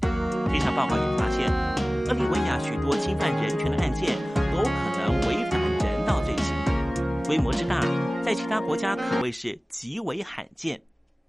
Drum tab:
HH |x-x-x-x-x-x-x-x-|x-x-x-x-x-x-x-x-|x-x-x-x-x-x-x-x-|x-x-x-x---------|
SD |----o-------o---|----o-------o---|----o-------o---|----o-----------|
BD |o--o----o-o-----|----------o---o-|---o----o-o---o-|---o------------|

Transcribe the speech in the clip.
这项报告也发现，厄利维亚许多侵犯人权的案件，都可能违反人道罪行。规模之大，在其他国家可谓是极为罕见。